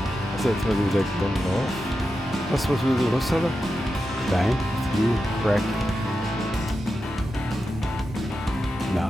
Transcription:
0.06 picked electric bass G1, overdriven electric guitar G2 D3 G3, kick, open hi-hat
0.21 picked electric bass G1, overdriven electric guitar G2 D3 G3
0.38 picked electric bass G1, overdriven electric guitar G2 D3 G3, snare, open hi-hat
0.54 picked electric bass G1, overdriven electric guitar G2 D3 G3
0.63 kick
0.70 picked electric bass G1, overdriven electric guitar G2 D3 G3, kick, open hi-hat
0.85 picked electric bass E2, overdriven electric guitar G2 D3 G3
1.02 picked electric bass G1, overdriven electric guitar G2 D3 G3, snare
1.18 picked electric bass E1, overdriven electric guitar G2 D3 G3, floor tom
1.34 picked electric bass F1, overdriven electric guitar F2 C3 F3, kick, crash
1.51 picked electric bass F1, overdriven electric guitar F2 C3 F3
1.67 picked electric bass F1, overdriven electric guitar F2 C3 F3, snare, open hi-hat
1.83 picked electric bass F1, overdriven electric guitar F2 C3 F3
1.92 kick
1.99 picked electric bass C2, overdriven electric guitar F2 C3 F3, kick, open hi-hat
2.16 picked electric bass F1, overdriven electric guitar F2 C3 F3
2.32 picked electric bass F1, overdriven electric guitar F2 C3 F3, snare, open hi-hat
2.47 overdriven electric guitar F2 C3 F3
2.56 kick
2.64 picked electric bass F1, overdriven electric guitar F2 C3 F3, kick, open hi-hat
2.80 picked electric bass F1, overdriven electric guitar F2 C3 F3
2.96 picked electric bass F1, overdriven electric guitar F2 C3 F3, snare, open hi-hat
3.12 picked electric bass F1, overdriven electric guitar F2 C3 F3
3.22 kick
3.28 picked electric bass F1, overdriven electric guitar F2 C3 F3, kick, open hi-hat
3.45 picked electric bass D2, overdriven electric guitar F2 C3 F3
3.61 picked electric bass F1, overdriven electric guitar F2 C3 F3, snare, open hi-hat
3.77 picked electric bass F1, overdriven electric guitar F2 C3 F3
3.87 kick
3.94 picked electric bass C2, overdriven electric guitar C3 G3 C4, kick, crash
4.09 picked electric bass C2, overdriven electric guitar C3 G3 C4
4.26 picked electric bass C2, overdriven electric guitar C3 G3 C4, snare, open hi-hat
4.42 picked electric bass C2, overdriven electric guitar C3 G3 C4
4.52 kick
4.58 picked electric bass G1, overdriven electric guitar C3 G3 C4, kick, open hi-hat
4.74 picked electric bass C2, overdriven electric guitar C3 G3 C4
4.90 picked electric bass C2, overdriven electric guitar C3 G3 C4, open hi-hat
4.94 snare
5.06 overdriven electric guitar C3 G3 C4
5.17 kick
5.23 picked electric bass A1, overdriven electric guitar A2 E3 A3, kick, open hi-hat
5.40 picked electric bass A1, overdriven electric guitar A2 E3 A3
5.56 picked electric bass A1, overdriven electric guitar A2 E3 A3, snare, open hi-hat
5.72 picked electric bass A1, overdriven electric guitar A2 E3 A3
5.81 kick
5.88 picked electric bass A1, overdriven electric guitar A2 E3 A3, kick, open hi-hat
6.04 picked electric bass G2, overdriven electric guitar A2 E3 A3
6.20 picked electric bass A1, overdriven electric guitar A2 E3 A3, snare
6.36 picked electric bass A1, overdriven electric guitar A2 E3 A3, snare
6.53 picked electric bass D1, overdriven electric guitar D2 A2 D3, kick, crash
6.70 picked electric bass D1, overdriven electric guitar D2 A2, kick, open hi-hat
6.86 picked electric bass D1, overdriven electric guitar D2 A2, snare, open hi-hat
7.02 picked electric bass D1, overdriven electric guitar D2 A2 D3, open hi-hat
7.18 picked electric bass D1, overdriven electric guitar D2 A2, kick, open hi-hat
7.34 picked electric bass D1, overdriven electric guitar D2 A2 D3, kick, open hi-hat
7.50 picked electric bass B1, overdriven electric guitar D2 A2, snare, open hi-hat
7.67 picked electric bass D1, overdriven electric guitar D2 A2, open hi-hat
7.82 picked electric bass D1, overdriven electric guitar D2 A2 D3, kick, open hi-hat
7.98 picked electric bass D1, overdriven electric guitar D2 A2, kick, open hi-hat
8.14 picked electric bass D1, overdriven electric guitar D2 A2, snare, open hi-hat
8.30 picked electric bass D1, overdriven electric guitar D2 A2 D3, open hi-hat
8.46 picked electric bass C2, overdriven electric guitar C3 G3 C4, kick, open hi-hat
8.62 picked electric bass C2, overdriven electric guitar C3 G3 C4, kick, open hi-hat
8.79 picked electric bass C2, overdriven electric guitar C3 G3 C4, snare, open hi-hat
8.95 picked electric bass C2, overdriven electric guitar C3 G3, open hi-hat

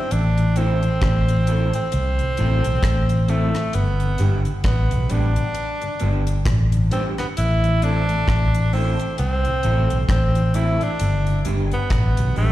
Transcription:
Already playing: tenor saxophone C4
0.11 fingered electric bass A1, tenor saxophone D4, closed hi-hat
0.38 tonewheel organ A2 E3, closed hi-hat
0.56 clean electric guitar A3 C4 E4 A4, tonewheel organ A3 C4 E4, tenor saxophone C4, closed hi-hat
0.83 tonewheel organ A2 E3, closed hi-hat
1.01 fingered electric bass A1, kick, cross-stick, closed hi-hat
1.28 tonewheel organ A2 E3, closed hi-hat
1.47 clean electric guitar A3 C4 E4 A4, tonewheel organ A3 C4 E4, closed hi-hat
1.73 tonewheel organ A2 E3, tenor saxophone C4, closed hi-hat
1.92 fingered electric bass C2, closed hi-hat
2.19 tonewheel organ A2 E3, closed hi-hat
2.37 fingered electric bass A1, clean electric guitar A3 C4 E4 A4, tonewheel organ A3 C4 E4, closed hi-hat
2.64 fingered electric bass B1, closed hi-hat
2.83 fingered electric bass A1, kick, cross-stick, closed hi-hat
3.09 tonewheel organ A2 E3, closed hi-hat
3.28 clean electric guitar A3 C4 E4 A4, tonewheel organ A3 C4 E4, tenor saxophone A3, closed hi-hat
3.55 tonewheel organ A2 E3, cross-stick, closed hi-hat
3.73 fingered electric bass G1, tenor saxophone B3, closed hi-hat
4.00 tonewheel organ G2 D3, closed hi-hat
4.18 fingered electric bass G1, clean electric guitar G3 B3 D4 G4, tonewheel organ G3 B3 D4, closed hi-hat
4.45 tonewheel organ G2 D3, closed hi-hat
4.64 fingered electric bass A1, tenor saxophone B3, kick, cross-stick, closed hi-hat
4.91 fingered electric bass B1, tonewheel organ G2 D3, closed hi-hat
5.09 fingered electric bass A1, clean electric guitar G3 B3 D4 G4, tonewheel organ G3 B3 D4, tenor saxophone D4, closed hi-hat
5.36 tonewheel organ G2 D3, closed hi-hat
5.55 closed hi-hat
5.81 tonewheel organ G2 D3, closed hi-hat
5.99 fingered electric bass G1, clean electric guitar G3 B3 D4 G4, tonewheel organ G3 B3 D4, closed hi-hat
6.27 closed hi-hat
6.46 fingered electric bass A1, kick, cross-stick, closed hi-hat
6.72 tonewheel organ G2 D3, closed hi-hat
6.91 clean electric guitar G3 B3 D4 G4, tonewheel organ G3 B3 D4, tenor saxophone C4, closed hi-hat
7.18 tonewheel organ G2 D3, tenor saxophone B3, cross-stick, closed hi-hat
7.37 fingered electric bass A1, tenor saxophone E4, closed hi-hat
7.64 tonewheel organ A2 E3, closed hi-hat
7.82 clean electric guitar A3 C4 E4 A4, tonewheel organ A3 C4 E4, tenor saxophone D4, closed hi-hat
8.09 tonewheel organ A2 E3, closed hi-hat
8.28 fingered electric bass A1, kick, cross-stick, closed hi-hat
8.54 tonewheel organ A2 E3, closed hi-hat
8.73 clean electric guitar A3 C4 E4 A4, tonewheel organ A3 C4 E4, tenor saxophone C4, open hi-hat
8.99 tonewheel organ A2 E3, closed hi-hat
9.18 fingered electric bass C2, tenor saxophone C4, closed hi-hat
9.45 tonewheel organ A2 E3, closed hi-hat
9.63 fingered electric bass A1, tonewheel organ A3 C4 E4, clean electric guitar A3 C4 E4 A4, closed hi-hat
9.90 fingered electric bass B1, closed hi-hat
10.09 fingered electric bass A1, tenor saxophone C4, kick, cross-stick, closed hi-hat
10.35 tonewheel organ A2 E3, closed hi-hat
10.54 clean electric guitar A3 C4 E4 A4, tonewheel organ A3 C4 E4, tenor saxophone E4, closed hi-hat
10.81 tonewheel organ A2 E3, tenor saxophone D4, closed hi-hat
10.99 fingered electric bass G1, closed hi-hat
11.27 tonewheel organ G2 D3, closed hi-hat
11.45 fingered electric bass G1, clean electric guitar G3 B3 D4 G4, tonewheel organ G3 B3 D4, closed hi-hat
11.71 tonewheel organ G2 D3, tenor saxophone B3, closed hi-hat
11.90 fingered electric bass A1, kick, cross-stick, closed hi-hat
12.17 fingered electric bass B1, tonewheel organ G2 D3, closed hi-hat
12.36 fingered electric bass A1, clean electric guitar G3 B3 D4 G4, tonewheel organ G3 B3 D4, tenor saxophone A3, open hi-hat

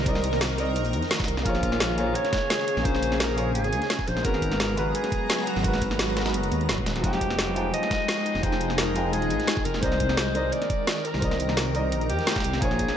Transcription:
Already playing: ambient pad D#3 A#4, felt piano C4 A#4 D5 D#5
0.03 detuned saw bass C2, felt piano C4 A#4 D5, kick, closed hi-hat
0.09 felt piano D#5
0.15 snare
0.24 closed hi-hat
0.33 snare
0.41 snare, closed hi-hat
0.57 felt piano C4 A#4 D5 D#5, closed hi-hat
0.76 detuned saw bass A#1, closed hi-hat
0.85 closed hi-hat
0.93 detuned saw bass F2, closed hi-hat
1.03 snare, closed hi-hat
1.11 snare, closed hi-hat
1.16 snare, closed hi-hat
1.20 kick, snare, closed hi-hat
1.24 snare, closed hi-hat
1.28 detuned saw bass C2, closed hi-hat
1.37 snare
1.43 detuned saw bass A#1, ambient pad C#3 G#4, felt piano A#3 G#4 C5, alto saxophone F4, kick, closed hi-hat
1.49 felt piano C#5
1.55 snare
1.63 kick, closed hi-hat
1.72 snare
1.80 snare, closed hi-hat
1.97 felt piano A#3 G#4 C5 C#5, closed hi-hat
2.15 alto saxophone C#5, closed hi-hat
2.25 snare, closed hi-hat
2.33 kick, snare, closed hi-hat
2.50 snare, closed hi-hat
2.59 snare
2.68 closed hi-hat
2.77 detuned saw bass A#1, snare
2.83 detuned saw bass A#1, felt piano A#3 G#4 C5, alto saxophone C5, kick, closed hi-hat
2.88 felt piano C#4
2.95 snare
3.03 closed hi-hat
3.12 snare
3.20 alto saxophone A#4, snare, closed hi-hat
3.36 felt piano A#3 G#4 C5 C#5, closed hi-hat
3.55 detuned saw bass G#1, alto saxophone G#4, closed hi-hat
3.64 closed hi-hat
3.72 detuned saw bass D#2, closed hi-hat
3.82 snare, closed hi-hat
3.90 snare, closed hi-hat
3.99 kick, snare
4.07 detuned saw bass A#1, alto saxophone C5, closed hi-hat
4.17 snare
4.22 detuned saw bass G#1, ambient pad F#3 B3 A#5, felt piano G#3 F#4 A#4, alto saxophone A#4, kick, closed hi-hat
4.28 felt piano B3
4.34 snare
4.42 kick, closed hi-hat
4.52 snare
4.60 snare, closed hi-hat
4.76 felt piano G#3 F#4 A#4 B4, closed hi-hat
4.88 alto saxophone A#4
4.95 alto saxophone G#4, closed hi-hat
5.04 snare, closed hi-hat
5.12 kick, closed hi-hat
5.30 snare, closed hi-hat
5.39 snare
5.47 alto saxophone F#4, closed hi-hat
5.56 detuned saw bass G#1, snare
5.62 detuned saw bass G#1, felt piano G#3 F#4 A#4, kick, closed hi-hat
5.68 felt piano B4
5.74 snare
5.82 kick, closed hi-hat
5.91 snare
5.99 snare, closed hi-hat
6.16 felt piano G#3 F#4 A#4 B4, snare, closed hi-hat
6.26 snare, closed hi-hat
6.34 detuned saw bass F#1, closed hi-hat
6.43 closed hi-hat
6.52 detuned saw bass D#2, closed hi-hat
6.61 closed hi-hat
6.69 detuned saw bass D#1, snare, closed hi-hat
6.78 kick
6.86 snare, closed hi-hat
6.96 snare, closed hi-hat
7.01 detuned saw bass F1, felt piano F3 G#3 D#4, ambient pad G#3 D#4, alto saxophone G4, kick, closed hi-hat
7.06 felt piano G5
7.13 snare
7.21 kick, closed hi-hat
7.30 snare
7.39 snare, closed hi-hat
7.55 felt piano F3 D#4 G#4 G5, closed hi-hat
7.74 alto saxophone D#5, closed hi-hat
7.83 snare, closed hi-hat
7.91 kick, snare, closed hi-hat
8.08 snare, closed hi-hat
8.18 snare
8.26 closed hi-hat
8.35 detuned saw bass F1, snare
8.41 detuned saw bass F1, felt piano F3 D#4 G#4, alto saxophone C5, kick, closed hi-hat
8.46 felt piano G5
8.52 snare
8.61 closed hi-hat
8.70 snare
8.78 alto saxophone A#4, snare, closed hi-hat
8.95 felt piano F3 D#4 G#4 G5, closed hi-hat
9.13 detuned saw bass D#1, alto saxophone G#4, closed hi-hat
9.22 closed hi-hat
9.30 detuned saw bass A#1, closed hi-hat
9.39 snare, closed hi-hat
9.47 snare, closed hi-hat
9.57 kick, snare
9.65 detuned saw bass F1, alto saxophone A#4, closed hi-hat
9.74 snare
9.80 detuned saw bass C2, ambient pad D#3 A#4, felt piano C4 A#4 D5, alto saxophone C5, kick, closed hi-hat
9.86 felt piano D#5
9.92 snare
10.00 kick, closed hi-hat
10.09 snare
10.17 snare, closed hi-hat
10.34 felt piano C4 A#4 D5 D#5, closed hi-hat
10.52 alto saxophone D5, closed hi-hat
10.62 snare, closed hi-hat
10.70 kick, closed hi-hat
10.87 snare, closed hi-hat
10.97 snare
11.05 alto saxophone A#4, closed hi-hat
11.14 detuned saw bass C2, snare
11.19 detuned saw bass C2, felt piano C4 A#4 D5, kick, closed hi-hat
11.25 felt piano D#5
11.31 snare
11.40 closed hi-hat
11.49 snare
11.57 snare, closed hi-hat
11.73 felt piano C4 A#4 D5 D#5, closed hi-hat
11.92 detuned saw bass A#1, closed hi-hat
12.01 closed hi-hat
12.10 detuned saw bass F2, alto saxophone G4, closed hi-hat
12.19 snare, closed hi-hat
12.27 snare, closed hi-hat
12.32 snare, closed hi-hat
12.36 kick, snare, closed hi-hat
12.40 snare, closed hi-hat
12.44 detuned saw bass C2, closed hi-hat
12.53 snare
12.59 detuned saw bass A#1, ambient pad C#3 G#4, felt piano A#3 G#4 C5, alto saxophone G#4, kick, closed hi-hat
12.65 felt piano C#5
12.71 snare
12.79 kick, closed hi-hat
12.88 snare

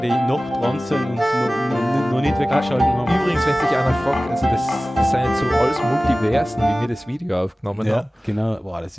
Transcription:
0.09 nylon-string guitar C3, charango E4 G4 C5 E5 G5
0.36 nylon-string guitar G3 C4 E4, charango E4 C5 E5 G5
0.51 charango E4 C5 G5
0.62 nylon-string guitar G2, charango E4 G4 C5 E5 G5
0.90 nylon-string guitar G3 C4 E4, charango E4 C5 E5 G5, accordion G4
1.03 charango E4 C5 G5
1.16 nylon-string guitar D3, charango A4 D5 F5
1.20 accordion A4
1.43 nylon-string guitar A3 D4 F4, charango A4 D5 F5
1.48 accordion G4
1.56 charango D5 F5
1.70 nylon-string guitar A2, accordion F4, charango A4 D5 F5
1.97 nylon-string guitar A3 D4 F4, charango A4 D5 F5
2.10 charango D5 F5
2.24 nylon-string guitar G2, charango G4 A#4 D5 G5 A#5, bombo low
2.51 nylon-string guitar G3 A#3 D4, charango A#4 D5 G5 A#5, bombo rim
2.66 charango A#4 D5 A#5
2.79 nylon-string guitar D3, charango G4 A#4 D5 G5 A#5, bombo low
3.06 nylon-string guitar G3 A#3 D4, accordion G4, charango A#4 D5 G5 A#5, bombo rim, bombo low
3.20 charango A#4 D5 A#5
3.34 nylon-string guitar F2, charango A4 C5 F5, accordion A4, bombo low
3.60 nylon-string guitar F3 A3 C4, accordion G4, charango A4 C5 F5, bombo rim
3.76 charango C5 F5
3.87 nylon-string guitar C3, accordion F4, charango A4 C5 F5, bombo low
4.13 nylon-string guitar F3 A3 C4, charango A4 C5 F5, bombo rim, bombo low
4.29 charango C5 F5
4.42 nylon-string guitar C3, charango E4 G4 C5 E5 G5, bombo low
4.69 nylon-string guitar G3 C4 E4, charango E4 C5 E5, bombo rim
4.73 charango G5
4.84 charango E4 C5 G5
4.96 nylon-string guitar G2, charango E4 G4 C5 E5 G5, bombo low
5.23 nylon-string guitar G3 C4, charango E4 C5 E5 G5, accordion G4, bombo low
5.27 nylon-string guitar E4
5.39 charango E4 C5 G5
5.50 nylon-string guitar D3, accordion A4, charango A4 D5 F5, bombo low
5.76 accordion F4, charango A4, bombo rim
5.80 nylon-string guitar A3 D4 F4, charango D5 F5
5.92 charango D5 F5
6.03 nylon-string guitar A2, charango A4 D5 F5, bombo low
6.31 nylon-string guitar A3 D4 F4, charango A4 D5 F5, bombo low
6.45 charango D5 F5
6.57 nylon-string guitar D3, accordion D4, charango A4 D5 F5, bombo low
6.62 nylon-string guitar A3

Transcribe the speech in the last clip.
die noch dran sind und noch, nicht weggeschalten haben. Übrigens, wenn sich einer fragt, also das, das sind jetzt so alles Multiversen, wie wir das Video aufgenommen Ja, genau. Boah, das